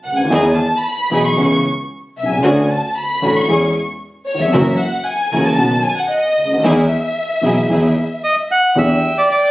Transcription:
0.04 D2 F#5
0.12 C#2
0.18 D2 G#5
0.25 D#2
0.30 E2 E3 B3 D#4 E4 G#4
0.54 A5
0.81 B5
1.10 B1 B2 E3 B3 D#4 E4 G#4
1.22 C#6
1.37 C#2 C#3 E3 B3 C#4 E4 G#4 B4
2.17 C2 E5
2.23 B1
2.29 C2 G#5
2.37 C#2
2.43 D2 D3 A3 C#4 D4 F#4
2.71 A5
2.98 B5
3.22 A1 A2 D3 A3 C#4 D4 F#4
3.36 C#6
3.48 E2 E3 G#3 C#4 E4 G#4
4.26 C#5
4.35 D#2
4.39 E2 E5
4.48 F2
4.52 F#1 F#2 E3 F#3 A#3 C#4 E4 F#4 A#4
4.79 F#5
5.06 G#5
5.32 C#2 C#3 E3 A#3 C#4 E4 F#4 A#4
5.45 A5
5.58 B1 B2 D#3 B3 C#4 D#4 F#4 B4
5.84 G#5
5.97 F#5
6.10 D#5
6.37 D2
6.45 C#2
6.53 D2
6.59 D#2 E5
6.64 E2 E3 B3 D#4 E4 G#4
7.41 B1 B2 E3 B3 D#4 E4 G#4
7.69 E2 E3 B3 D#4 E4 G#4
8.24 D#5
8.52 F#5
8.75 E2 E3 B3 D4 G4 E5 G5
9.18 D5
9.31 D5

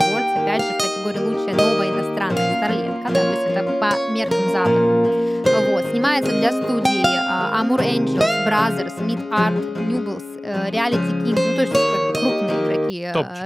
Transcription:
Already playing: D#3 A#3 D#4
0.00 G4 G5
0.16 A#3 D#4 G4
0.36 D#3 A#3 D#4 G4
0.54 A#3 D#4 G4
0.59 F5
0.79 D#5
1.14 D#3 A#3 D#4 G4
1.33 A#3 D#4 G4
1.53 D#3 A#3 D#4 G4
1.59 D#5
1.91 D#3 A#3 D#4 G4
2.30 A#2 F3 A#3 C#4 F4
2.37 F5
2.49 A#3 C#4 F4
2.68 F3 A#3 C#4 F4
2.88 A#3 C#4 F4
3.07 A#2 F3 A#3 C#4 F4
3.15 C#5
3.27 A#3 C#4 F4
3.47 F3 A#3 C#4 F4
3.67 A#3 C#4 F4
3.91 C#5
4.26 F3 A#3 C#4 F4
4.31 A#4
4.46 A#3 C#4 F4
4.65 A#2 F3 A#3 C#4 F4
5.04 F3 A#3 C#4 F4
5.44 C3 D#3 G#3 C4 G#4 C5
5.64 G#3 C4 G#4
5.84 D#3 G#3 C4 G#4
6.02 G#3 C4 G#4
6.22 C3 D#3 G#3 C4 G#4 D#5
6.42 G#3 C4 G#4
6.61 D#3 G#3 C4 G#4
6.81 G#3 C4 G#4
6.85 G5
7.04 F5
7.39 D#3 G#3 C4 G#4
7.59 G#3 C4 G#4
7.78 C3 D#3 G#3 C4 G#4
8.17 D#3 G#3 C4 G#4
8.21 F5
8.57 C#3 F3 G#3 C#4 G#4
8.77 G#3 C#4 G#4
8.97 F3 G#3 C#4 G#4
9.17 G#3 C#4 G#4
9.37 C#3 F3 G#3 C#4 G#4
9.56 G#3 C#4 G#4
9.75 F3 G#3 C#4 G#4
9.95 G#3 C#4 G#4
10.53 F3 G#3 C#4 G#4
10.73 G#3 C#4 G#4
10.92 C#3 F3 G#3 C#4 G#4
11.31 F3 G#3 C#4 G#4
11.37 C5
11.71 D#3 A#3 D#4 G4
11.75 C#5
12.15 D#5
12.28 A#3 D#4 G4
12.48 D#3 A#3 D#4 G4

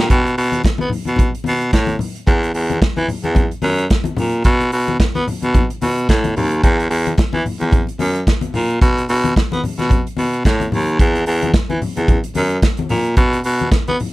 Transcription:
0.10 B2, kick, closed hi-hat, muted conga
0.25 closed hi-hat, muted conga
0.38 B2, open hi-hat
0.52 closed hi-hat, high conga
0.64 B3, kick, snare, closed hi-hat, muted conga
0.78 B3, closed hi-hat, high conga
0.90 open hi-hat, low conga
1.05 B2, closed hi-hat, high conga
1.16 kick, closed hi-hat, muted conga, low conga
1.35 closed hi-hat
1.44 B2, open hi-hat, high conga
1.61 closed hi-hat
1.71 A2, kick, snare, closed hi-hat, muted conga
1.87 closed hi-hat, muted conga, high conga
1.99 open hi-hat, low conga
2.15 closed hi-hat
2.27 E2, kick, closed hi-hat, muted conga
2.43 closed hi-hat
2.54 E2, open hi-hat
2.70 closed hi-hat, high conga
2.82 E3, kick, snare, closed hi-hat, muted conga
2.97 E3, closed hi-hat, high conga
3.08 open hi-hat, low conga
3.24 E2, closed hi-hat, high conga
3.35 kick, closed hi-hat, muted conga, low conga
3.51 closed hi-hat
3.62 F#2, open hi-hat, high conga
3.78 closed hi-hat
3.90 kick, snare, closed hi-hat
4.04 closed hi-hat, muted conga, high conga
4.17 A#2, open hi-hat, low conga
4.32 closed hi-hat
4.44 B2, kick, closed hi-hat
4.60 closed hi-hat, muted conga
4.72 B2, open hi-hat
4.87 closed hi-hat, high conga
5.00 B3, kick, snare, closed hi-hat
5.15 B3, closed hi-hat, muted conga, high conga
5.28 open hi-hat, low conga
5.42 B2, closed hi-hat, high conga
5.54 kick, closed hi-hat, muted conga, low conga
5.70 closed hi-hat, muted conga
5.81 B2, open hi-hat, high conga
5.97 closed hi-hat
6.09 A2, kick, snare, closed hi-hat
6.24 closed hi-hat, muted conga, high conga
6.36 D#2, open hi-hat, low conga
6.51 closed hi-hat
6.63 E2, kick, closed hi-hat
6.80 closed hi-hat
6.90 E2, open hi-hat
7.06 closed hi-hat, high conga
7.18 E3, kick, snare, closed hi-hat, muted conga
7.33 E3, closed hi-hat, muted conga, high conga
7.46 open hi-hat, low conga
7.60 E2, closed hi-hat, high conga
7.72 kick, closed hi-hat, muted conga, low conga
7.87 closed hi-hat, muted conga
7.99 F#2, open hi-hat, high conga
8.15 closed hi-hat
8.27 kick, snare, closed hi-hat
8.41 closed hi-hat, muted conga, high conga
8.54 A#2, open hi-hat, low conga
8.70 closed hi-hat
8.82 B2, kick, closed hi-hat
8.97 closed hi-hat, muted conga
9.09 B2, open hi-hat
9.24 closed hi-hat, high conga
9.36 B3, kick, snare, closed hi-hat, muted conga
9.52 B3, closed hi-hat, high conga
9.64 open hi-hat, low conga
9.79 B2, snare, closed hi-hat, high conga
9.90 kick, closed hi-hat, muted conga, low conga
10.07 closed hi-hat
10.17 B2, open hi-hat, high conga
10.33 closed hi-hat
10.44 A2, kick, snare, closed hi-hat, muted conga
10.60 closed hi-hat, high conga
10.72 D#2, open hi-hat, low conga
10.88 closed hi-hat
10.99 E2, kick, closed hi-hat, muted conga
11.15 closed hi-hat, muted conga
11.26 E2, open hi-hat
11.42 closed hi-hat, high conga
11.54 E3, kick, snare, closed hi-hat, muted conga
11.70 E3, closed hi-hat, high conga
11.82 open hi-hat, low conga
11.97 E2, closed hi-hat, high conga
12.08 kick, closed hi-hat, low conga
12.24 closed hi-hat, muted conga
12.35 F#2, open hi-hat, high conga
12.50 closed hi-hat
12.62 kick, snare, closed hi-hat, muted conga
12.77 closed hi-hat, high conga
12.89 A#2, open hi-hat, low conga
13.04 closed hi-hat
13.16 B2, kick, closed hi-hat, muted conga
13.33 closed hi-hat, muted conga
13.44 B2, open hi-hat
13.60 closed hi-hat, high conga
13.72 B3, kick, snare, closed hi-hat
13.87 B3, closed hi-hat, high conga
14.00 open hi-hat, low conga

